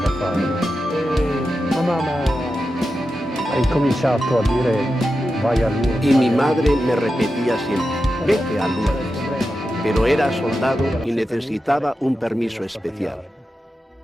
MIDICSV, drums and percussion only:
0, 0, Header, 1, 2, 480
1, 0, Start_track
1, 0, Key_signature, 0, "major"
1, 0, Tempo, 550459
1, 53, Time_signature, 4, 2, 24, 8
1, 9627, End_track
2, 0, Start_track
2, 0, Title_t, "Drums"
2, 54, Note_on_c, 9, 36, 106
2, 54, Note_on_c, 9, 51, 64
2, 141, Note_off_c, 9, 36, 0
2, 142, Note_off_c, 9, 51, 0
2, 299, Note_on_c, 9, 51, 45
2, 386, Note_off_c, 9, 51, 0
2, 539, Note_on_c, 9, 51, 49
2, 540, Note_on_c, 9, 54, 61
2, 544, Note_on_c, 9, 38, 99
2, 627, Note_off_c, 9, 51, 0
2, 627, Note_off_c, 9, 54, 0
2, 631, Note_off_c, 9, 38, 0
2, 787, Note_on_c, 9, 51, 45
2, 874, Note_off_c, 9, 51, 0
2, 1020, Note_on_c, 9, 36, 82
2, 1021, Note_on_c, 9, 51, 61
2, 1107, Note_off_c, 9, 36, 0
2, 1109, Note_off_c, 9, 51, 0
2, 1264, Note_on_c, 9, 51, 46
2, 1351, Note_off_c, 9, 51, 0
2, 1492, Note_on_c, 9, 51, 66
2, 1494, Note_on_c, 9, 38, 104
2, 1496, Note_on_c, 9, 54, 69
2, 1579, Note_off_c, 9, 51, 0
2, 1581, Note_off_c, 9, 38, 0
2, 1583, Note_off_c, 9, 54, 0
2, 1734, Note_on_c, 9, 51, 35
2, 1822, Note_off_c, 9, 51, 0
2, 1974, Note_on_c, 9, 51, 62
2, 1975, Note_on_c, 9, 36, 111
2, 2061, Note_off_c, 9, 51, 0
2, 2062, Note_off_c, 9, 36, 0
2, 2216, Note_on_c, 9, 51, 45
2, 2303, Note_off_c, 9, 51, 0
2, 2454, Note_on_c, 9, 51, 49
2, 2454, Note_on_c, 9, 54, 62
2, 2458, Note_on_c, 9, 38, 100
2, 2541, Note_off_c, 9, 51, 0
2, 2541, Note_off_c, 9, 54, 0
2, 2545, Note_off_c, 9, 38, 0
2, 2691, Note_on_c, 9, 51, 44
2, 2779, Note_off_c, 9, 51, 0
2, 2928, Note_on_c, 9, 51, 71
2, 3015, Note_off_c, 9, 51, 0
2, 3172, Note_on_c, 9, 36, 87
2, 3173, Note_on_c, 9, 51, 45
2, 3259, Note_off_c, 9, 36, 0
2, 3261, Note_off_c, 9, 51, 0
2, 3405, Note_on_c, 9, 51, 63
2, 3407, Note_on_c, 9, 38, 109
2, 3409, Note_on_c, 9, 54, 70
2, 3492, Note_off_c, 9, 51, 0
2, 3494, Note_off_c, 9, 38, 0
2, 3496, Note_off_c, 9, 54, 0
2, 3647, Note_on_c, 9, 51, 35
2, 3734, Note_off_c, 9, 51, 0
2, 3880, Note_on_c, 9, 51, 64
2, 3887, Note_on_c, 9, 36, 112
2, 3967, Note_off_c, 9, 51, 0
2, 3974, Note_off_c, 9, 36, 0
2, 4127, Note_on_c, 9, 51, 43
2, 4214, Note_off_c, 9, 51, 0
2, 4366, Note_on_c, 9, 51, 52
2, 4366, Note_on_c, 9, 54, 64
2, 4370, Note_on_c, 9, 38, 106
2, 4453, Note_off_c, 9, 51, 0
2, 4454, Note_off_c, 9, 54, 0
2, 4458, Note_off_c, 9, 38, 0
2, 4609, Note_on_c, 9, 51, 45
2, 4697, Note_off_c, 9, 51, 0
2, 4848, Note_on_c, 9, 51, 72
2, 4852, Note_on_c, 9, 36, 88
2, 4935, Note_off_c, 9, 51, 0
2, 4939, Note_off_c, 9, 36, 0
2, 5091, Note_on_c, 9, 36, 87
2, 5095, Note_on_c, 9, 51, 49
2, 5178, Note_off_c, 9, 36, 0
2, 5183, Note_off_c, 9, 51, 0
2, 5325, Note_on_c, 9, 51, 70
2, 5327, Note_on_c, 9, 38, 103
2, 5329, Note_on_c, 9, 54, 66
2, 5412, Note_off_c, 9, 51, 0
2, 5414, Note_off_c, 9, 38, 0
2, 5416, Note_off_c, 9, 54, 0
2, 5573, Note_on_c, 9, 51, 38
2, 5660, Note_off_c, 9, 51, 0
2, 5810, Note_on_c, 9, 36, 108
2, 5810, Note_on_c, 9, 51, 61
2, 5897, Note_off_c, 9, 36, 0
2, 5897, Note_off_c, 9, 51, 0
2, 6046, Note_on_c, 9, 51, 41
2, 6133, Note_off_c, 9, 51, 0
2, 6286, Note_on_c, 9, 51, 50
2, 6287, Note_on_c, 9, 54, 65
2, 6291, Note_on_c, 9, 38, 92
2, 6374, Note_off_c, 9, 51, 0
2, 6374, Note_off_c, 9, 54, 0
2, 6378, Note_off_c, 9, 38, 0
2, 6530, Note_on_c, 9, 51, 47
2, 6617, Note_off_c, 9, 51, 0
2, 6768, Note_on_c, 9, 51, 63
2, 6855, Note_off_c, 9, 51, 0
2, 7012, Note_on_c, 9, 36, 85
2, 7015, Note_on_c, 9, 51, 45
2, 7099, Note_off_c, 9, 36, 0
2, 7102, Note_off_c, 9, 51, 0
2, 7251, Note_on_c, 9, 51, 67
2, 7252, Note_on_c, 9, 38, 106
2, 7255, Note_on_c, 9, 54, 72
2, 7338, Note_off_c, 9, 51, 0
2, 7340, Note_off_c, 9, 38, 0
2, 7342, Note_off_c, 9, 54, 0
2, 7489, Note_on_c, 9, 51, 38
2, 7577, Note_off_c, 9, 51, 0
2, 7731, Note_on_c, 9, 36, 102
2, 7731, Note_on_c, 9, 51, 66
2, 7818, Note_off_c, 9, 36, 0
2, 7818, Note_off_c, 9, 51, 0
2, 7969, Note_on_c, 9, 51, 45
2, 8057, Note_off_c, 9, 51, 0
2, 8200, Note_on_c, 9, 51, 52
2, 8201, Note_on_c, 9, 54, 60
2, 8205, Note_on_c, 9, 38, 106
2, 8287, Note_off_c, 9, 51, 0
2, 8288, Note_off_c, 9, 54, 0
2, 8292, Note_off_c, 9, 38, 0
2, 8447, Note_on_c, 9, 51, 45
2, 8534, Note_off_c, 9, 51, 0
2, 8684, Note_on_c, 9, 51, 73
2, 8692, Note_on_c, 9, 36, 81
2, 8771, Note_off_c, 9, 51, 0
2, 8779, Note_off_c, 9, 36, 0
2, 8934, Note_on_c, 9, 51, 46
2, 9021, Note_off_c, 9, 51, 0
2, 9170, Note_on_c, 9, 38, 59
2, 9257, Note_off_c, 9, 38, 0
2, 9408, Note_on_c, 9, 45, 92
2, 9495, Note_off_c, 9, 45, 0
2, 9526, Note_on_c, 9, 43, 99
2, 9613, Note_off_c, 9, 43, 0
2, 9627, End_track
0, 0, End_of_file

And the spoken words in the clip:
da Y mi vai a madre Lourdes". me repetía siempre, vete a Lourdes. Pero era soldado y necesitaba un permiso especial.